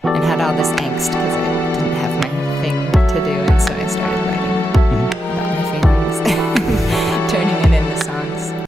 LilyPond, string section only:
\new Staff \with { instrumentName = "String section" } { \time 4/4 \key e \dorian \tempo 4 = 83 << { <e g a' fis''>2. <cis gis eis' b'>4 | <e a fis' a'>2. <f aes bes' g''>4 | <e g a' fis''>1 | } \\ { d'2. cis'4~ | cis'2. ees'4 | d'1 | } >> }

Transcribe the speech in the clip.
and had all this angst because I didn't have my thing to do and so I started writing mm-hmm. about my feelings and turning it into songs.